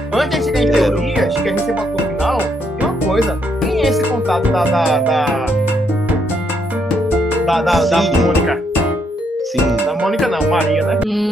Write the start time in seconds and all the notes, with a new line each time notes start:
Already playing: D2
0.12 F3 F4 A4, high conga, high timbale, maracas
0.33 A4, high bongo, high conga, low timbale, maracas
0.53 A1 D3 D4 D5, high bongo, high conga, maracas
0.74 C5, high bongo, high conga, high timbale, claves, maracas
0.95 F3 F4 A4, high bongo, high conga, maracas
1.16 G1 D5, high bongo, low bongo, high conga, high timbale, low timbale, maracas
1.36 D3 D4 D5, high bongo, high conga, high timbale, claves, maracas
1.57 D3 D4 D5 F5, high bongo, high conga, maracas
1.77 D5, high conga, high timbale, maracas
1.98 F3 F4 G4, high bongo, high conga, high timbale, low timbale, claves, maracas
2.19 D2 D3 D4 D5, high bongo, high conga, maracas
2.39 high bongo, high conga, high timbale, claves, maracas
2.60 F3 F4 G4, high bongo, high conga, maracas
2.81 C2 F3 F4 G4, high bongo, low bongo, high conga, high timbale, low timbale, maracas
3.01 D#3 D#4 D#5, high bongo, high conga, maracas
3.21 high bongo, high conga, high timbale, claves, maracas
3.42 G3 G4 A#4, high conga, high timbale, maracas
3.62 A4, high bongo, high conga, low timbale, maracas
3.83 G2 D#3 D#4 D#5, high bongo, high conga, maracas
4.03 A#4, high bongo, high conga, high timbale, claves, maracas
4.23 G3 G4 A#4, high bongo, high conga, maracas
4.43 A2, high bongo, low bongo, high conga, high timbale, low timbale, maracas
4.48 D5
4.64 C3 C4 C5, high bongo, high conga, high timbale, claves, maracas
4.85 C3 C4 C5 E5, high bongo, high conga, maracas
5.06 C5, high conga, high timbale, maracas
5.26 E3 E4 G4, high bongo, high conga, high timbale, low timbale, claves, maracas
5.47 G#2 C3 C4 C5, high bongo, high conga, maracas
5.67 high bongo, high conga, high timbale, claves, maracas
5.88 D#3 D#4 F#4, high bongo, high conga, maracas
6.09 G2 D#3 D#4 F#4, high bongo, low bongo, high conga, high timbale, low timbale, maracas
6.29 F3 F4 F5, high bongo, high conga, maracas
6.49 high bongo, high conga, high timbale, claves, maracas
6.70 A#3 A#4 D5, high conga, high timbale, maracas
6.91 A4, high bongo, high conga, low timbale, maracas
7.11 D2 F3 F4 F5, high bongo, high conga, maracas
7.31 A#4, high bongo, high conga, high timbale, claves, maracas
7.53 A#3 A#4 D5, high bongo, high conga, maracas
7.72 F2 D5, high bongo, low bongo, high conga, high timbale, low timbale, maracas
7.93 F3 F4 F5, high bongo, high conga, high timbale, claves, maracas
8.14 F2 D#4 F4 G#4 A#4, low bongo, high conga, high timbale, claves, maracas
8.35 F2 D#4 F4 G#4, low bongo, high conga, high timbale, claves, maracas
8.75 F2 D#4 F4 G#4, low bongo, high conga, high timbale, claves, maracas
9.18 A#4
9.40 C5
9.58 A#1 F4 G#4 A#4 D5, low bongo, high conga, high timbale, claves, maracas
9.78 high bongo, high conga, high timbale, claves, maracas
9.99 G3 G4 A#4, high conga, high timbale, maracas
10.19 A#4, high bongo, high conga, low timbale, maracas
10.40 G2 D#3 D#4 D#5, high bongo, high conga, maracas
10.60 D5, high bongo, high conga, high timbale, claves, maracas
10.81 G3 G4 A#4, high bongo, high conga, maracas